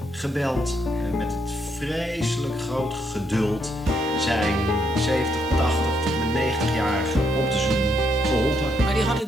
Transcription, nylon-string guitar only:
Already playing: G#3 C4 G#4
0.01 C3
0.55 A#2 F4
0.86 D4
1.13 F3 G#4
1.68 F2
2.21 A#2 F4
2.50 D4
2.78 F3 G#4
3.32 C3
3.60 D3
3.87 D#2 C4 D#4 G4
4.16 C4
4.41 D#3
4.68 G#4
4.95 A#2 D#4
5.51 D#2 C4 D#4 G4
5.80 C4
6.08 D#3
6.35 G#4
6.62 A#2 D#4
7.15 C3 C4 D#4 G4
7.43 C4
7.72 D#3
7.98 G4
8.24 G2 D#4
8.79 C3 C4 D#4 G4
9.07 C4

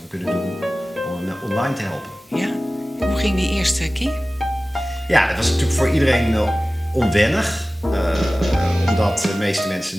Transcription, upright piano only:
Already playing: F3 A#3 D#4 G4 G#4
0.24 F3 A#3 D#4 G4
0.28 G#4
0.35 A#4
2.31 C#3 B3 D#4 E4 G#4
2.99 A#3 C4 D#4
3.04 F#4
3.10 G4
5.41 A#3 C#4 F4
5.46 G4
7.83 A#3 D#4 E4 G4
7.92 G#4
8.51 A#3 D#4 G4
8.56 G#4

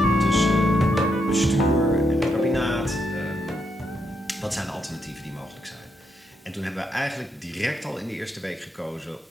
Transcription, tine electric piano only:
Already playing: G3 C4 D4 E4 G4 B4
0.33 G3 A3 C#4 E4 A4
1.28 G3 A3 C#4 E4 A4
1.59 F#3 C4 D4 E4 B4
2.38 F#3 C4 D4 E4 C5
2.84 G3 B3 D4 F#4 A4
3.80 F#3 G3 B3 D4 G4
3.87 A4
4.90 G3 B3 D4 F#4 A4
5.36 F#3 G3 B3 D4 A4
6.31 F#3 G3 B3 D4 G4
6.38 A4
6.94 B5
7.10 A5
7.25 G5
7.40 G3 B3 D4 F#4 A4 F#5
7.56 E5

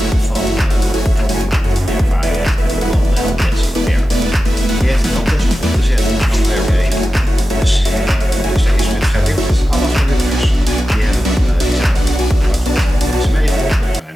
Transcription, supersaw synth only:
0.00 A3 E4 F#4 C#5 E5
0.12 A3 E4 F#4 C#5 F#5
0.35 A3 E4 F#4 C#5 E5
0.70 A3 E4 F#4 C#5 F#5
0.94 A3 E4 F#4 C#5 G#5
1.05 A3 E4 F#4 C#5 E5
1.29 A3 E4 F#4 C#5 G#5
1.64 A3 E4 F#4 C#5 F#5
1.88 A3 E4 F#4 C#5 E5
1.99 A3 B3 E4 B4 E5
2.23 A3 B3 E4 B4 D5
2.58 A3 B3 E4 B4 E5
2.81 A3 B3 E4 B4 F#5
2.93 A3 B3 E4 D5
3.16 A3 B3 E4 B4 F#5
3.52 A3 B3 E4 B4 E5
3.75 A3 B3 E4 B4 D5
3.87 A3 B3 E4 B4 E5
4.10 A3 B3 E4 B4 D5
4.45 A3 B3 E4 B4 E5
4.69 A3 B3 E4 B4 F#5
4.81 A3 B3 E4 B4 D5
5.04 A3 B3 E4 B4 F#5
5.39 A3 B3 E4 B4 E5
5.63 A3 B3 E4 B4 D5
5.74 A3 E4 F#4 F#5
5.98 A3 E4 F#4 C#5 E5
6.33 A3 E4 F#4 C#5 F#5
6.56 A3 E4 F#4 C#5 G#5
6.68 A3 E4 F#4 C#5 E5
6.91 A3 E4 F#4 C#5 G#5
7.27 A3 E4 F#4 C#5 F#5
7.50 A3 E4 F#4 C#5 E5
7.62 A3 F#4 F#5
7.85 A3 E4 F#4 C#5 E5
8.21 A3 E4 F#4 C#5 F#5
8.44 A3 E4 F#4 C#5 G#5
8.56 A3 E4 F#4 C#5 E5
8.79 A3 E4 F#4 C#5 G#5
9.14 A3 E4 F#4 C#5 F#5
9.38 A3 E4 F#4 C#5 E5
9.49 B3 D4 F#4 D5 F#5
9.73 B3 D4 F#4 D5 E5
10.08 B3 D4 F#4 D5 F#5
10.31 B3 D4 F#4 D5 G#5
10.43 B3 D4 F#4 E5
10.67 B3 D4 F#4 D5 G#5
11.02 B3 D4 F#4 D5 F#5
11.25 B3 D4 F#4 D5 E5
11.37 B3 D4 F#4 D5
11.60 B3 D4 F#4 D5 E5
11.96 B3 D4 F#4 D5 F#5
12.19 B3 D4 F#4 D5 G#5
12.30 B3 D4 F#4 D5 E5
12.66 B3 D4 F#4 D5 A5
12.78 B3 D4 D5 G#5
13.01 B3 D4 F#4 D5 A5
13.13 B3 D4 F#4 D5 A5
13.24 A3 E4 F#4 C#5 F#5
13.48 A3 E4 F#4 C#5 E5
13.83 A3 E4 F#4 C#5 F#5

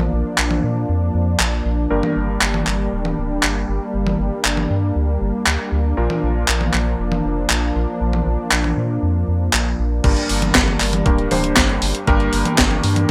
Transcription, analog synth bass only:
0.13 A#1
0.38 A#1
0.63 A#2
0.89 F2
1.14 F2
1.40 A#1
1.65 A#1
1.90 G1
2.16 G1
2.41 G1
2.66 G1
2.92 D1
3.17 D1
3.43 G1
3.68 G1
3.94 G1
4.19 G1
4.45 G1
4.70 G2
4.96 D2
5.21 G1
5.46 D2
5.72 D2
5.97 A#1
6.23 A#1
6.48 A#1
6.73 A#1
6.99 F1
7.24 F1
7.50 A#1
7.75 A#1
8.00 A#1
8.26 A#1
8.52 A#1
8.77 A#2
9.02 F2
9.28 F2
9.53 A#1
9.79 A#1
10.04 G1
10.30 G1
10.55 G1
10.80 G1
11.06 D1
11.31 D1
11.57 G1
11.82 G1
12.08 G1
12.33 G1
12.58 G1
12.84 G2

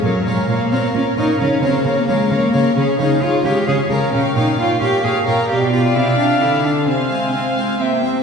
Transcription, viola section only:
0.03 A#4
0.26 A#4
0.49 A#4
0.71 A#4
0.94 A#4
1.17 A#4
1.40 A#4
1.63 A#4
1.85 A#4
2.08 A#4
2.31 A#4
2.53 A#4
2.76 G#4
2.99 G#4
3.22 G#4
3.45 G#4
3.68 G#4
3.90 G#4
4.13 C#5
4.36 C#5
4.58 C#5
4.81 C#5
5.04 C#5
5.27 C#5
5.49 D5
6.87 C5
7.80 C5

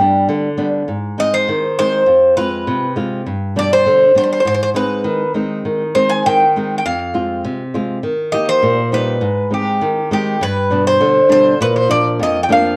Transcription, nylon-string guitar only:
Already playing: G2
0.00 G3 B3 D4
0.29 D3
0.58 G3 B3 D4
0.88 G#2
1.18 G#3 C4 D#4
1.48 D#3
1.79 G#3 C4 D#4
2.06 F2
2.36 G#3 C4 F4
2.67 C3
2.96 G#3 C4 F4
3.26 G2
3.56 B2 G3 D4
3.86 D3
4.15 G3 B3 D4
4.45 G#2
4.74 G#3 C4 D#4
5.04 D#3
5.34 G#3 C4 D#4
5.65 D#3
5.95 G#3 C4 D#4
6.27 D#3
6.56 G#3 C4 D#4
6.86 F2
7.14 G#3 C4 F4
7.45 C3
7.74 G#3 C4 F4
8.03 D#3
8.33 A#3 D#4 G4
8.63 A#2
8.92 G3 D#4 G4
9.21 G#2
9.51 G#3 C4 D#4
9.81 D#3
10.11 G#3 C4 D#4
10.41 G2
10.70 B2 G3 D4
11.00 D3
11.29 B2 G3 D4
11.61 A#2
11.89 F3 A#3 D4
12.20 F2
12.49 F3 A#3 D4

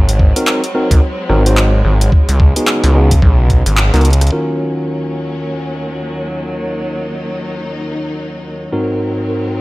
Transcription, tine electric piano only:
0.36 C4 D#4 F#4 A#4
0.75 C4 D#4 F#4 A#4
1.29 C4 D#4 F#4 A#4
1.46 C4 D#4 F#4 C5
2.56 B3 D#4 F#4 G#4
2.95 B3 D#4 F#4 G#4
3.94 B3 D#4 F#4 A#4
4.32 D#3 C#4 F4 F#4 A#4
8.73 G#2 C4 D#4 F#4 A#4

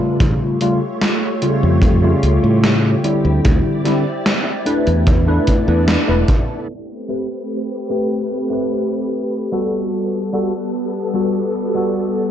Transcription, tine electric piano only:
Already playing: C#3 G3 A3 F4
0.60 C#3 G3 A3 F4
1.41 C#3 G3 A3 F4
2.02 C#3 G3 A3 F4
3.03 D3 G3 C4 E4
3.84 D3 G3 C4 E4
4.65 A3 D4 E4 B4
5.27 A3 D4 E4 B4
5.67 A3 D4 E4 B4
6.07 A3 D4 E4 B4
7.08 A3 C4 G4 B4
7.90 A3 C4 G4 B4
8.50 A3 C4 G4 B4
9.52 G3 B3 F#4 A4
10.33 G3 B3 F#4 A4
11.14 G3 B3 F#4 A4
11.74 G3 B3 F#4 A4

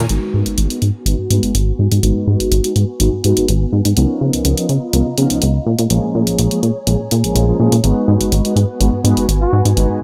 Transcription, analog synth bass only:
0.10 G#1
0.34 G#2
0.46 G#1
0.58 G#1
0.82 G#2
1.06 G#1
1.19 G#2
1.30 G#2
1.43 G#1
1.55 G#1
1.79 G#2
1.92 G#2
2.03 G#1
2.16 G#2
2.27 G#2
2.40 G#1
2.51 G#1
2.76 G#2
3.00 G#1
3.13 G#2
3.25 G#2
3.37 G#1
3.49 G#1
3.73 G#2
3.85 G#2
3.97 C#2
4.21 C#3
4.34 C#2
4.45 C#2
4.69 C#3
4.93 C#2
5.07 C#3
5.18 C#3
5.31 C#2
5.42 C#2
5.66 A#2
5.79 A#2
5.91 A#1
6.04 A#2
6.15 A#2
6.27 A#1
6.39 A#1
6.63 A#2
6.87 A#1
7.00 A#2
7.12 A#2
7.24 A#1
7.35 A#1
7.60 A#2
7.72 A#2
7.84 G#1
8.08 G#2
8.20 G#1
8.32 G#1
8.56 G#2
8.80 G#1
8.93 G#2
9.04 G#2
9.17 G#1
9.29 G#1
9.53 G#2
9.65 G#2
9.77 G#1
9.90 G#2

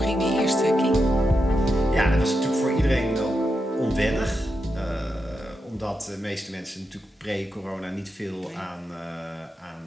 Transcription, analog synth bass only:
0.94 E1
1.67 E1
2.04 A1
2.78 A1
3.90 E1
4.64 A1
5.38 E1
6.86 E1
7.60 E1
7.97 A1

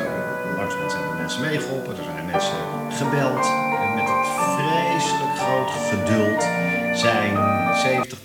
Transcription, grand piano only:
0.06 B1
0.44 F#2
0.82 D4
1.20 B3
1.58 F#4
1.98 D4
2.33 G1 G2 G4 D5 G5
2.54 D3
2.71 A#3
2.89 D4
3.04 G4 A#4 A#5
3.22 D4
3.37 A#3 C5 C6
3.56 D3
3.71 A#3 A#4 A#5
3.91 D4
4.06 G4 C5 C6
4.24 D4
4.38 F#1 F#2 D5 A5 D6
4.58 F#3
4.73 A3
4.90 D4
5.05 A4 A5
5.24 D4
5.39 G2 G4 D5 G5
5.57 D3
5.75 A#3
5.89 D4
6.06 G4
6.23 D4
6.37 A#1 A#4 F5 A#5
6.55 F2
6.73 A#3
6.88 D4
7.03 F4 D5 D6
7.21 D4
7.35 A#3 D#5 D#6
7.52 F2
7.66 A#3 D5 D6
7.85 D4
7.98 D#5 D#6

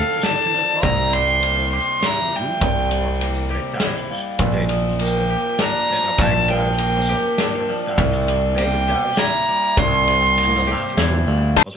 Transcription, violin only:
Already playing: F5
0.24 A5
0.83 A#5
1.13 C6
1.73 C6
2.05 A#5
2.35 G5
5.02 G5
5.61 A#5
6.21 A5
6.50 G5
8.59 G5
9.19 A#5
9.78 C6
11.58 A5

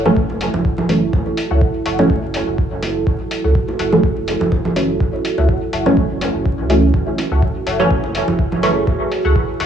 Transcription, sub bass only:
Already playing: F#1
0.30 F#1
0.54 F#1
0.78 F#1
1.13 F#1
1.51 C#2
1.86 F#1
2.23 F#1
2.47 F#1
2.72 F#1
3.07 F#1
3.44 C#2
3.79 F#1
4.17 F#1
4.41 F#1
4.65 F#1
5.00 F#1
5.38 C#2
5.73 F#1
6.10 F#1
6.35 F#1
6.59 C#2
6.94 F#1
7.31 C#2
7.66 F#1
8.04 F#1
8.28 F#1
8.52 F#1
8.87 F#1
9.25 C#2
9.60 F#1

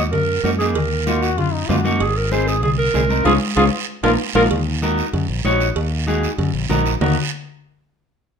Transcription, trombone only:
1.06 F4
1.23 F#4
1.38 F4
1.53 D#4
1.69 F#4
3.24 F4
3.56 F4
4.03 F4
4.35 F4
7.01 F#4

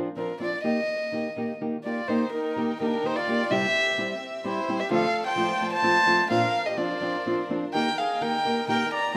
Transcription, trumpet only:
1.84 F4
2.09 D#4
2.34 D#4
2.81 D4
3.05 D#4
3.17 F4
3.53 G4
4.44 E4
4.80 G4
4.92 A4
5.26 C5
5.72 C5
6.32 A#4
6.66 G4
6.78 F4
7.73 A#4
7.99 G#4
8.22 A#4
8.68 A#4
8.92 D5

